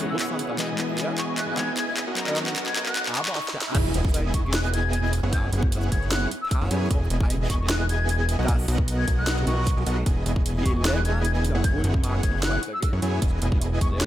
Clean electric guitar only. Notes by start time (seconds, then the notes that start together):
0.00 E3 G#3 B3 C#4 F#4
0.57 E3 G#3 B3 D#5
0.61 F#4
1.57 E3 G#3 B3 D#4 F#4
2.15 F#3 B3 C#4 D#4 A#4
3.24 F#3 B3 C#4 D#4
3.28 G#4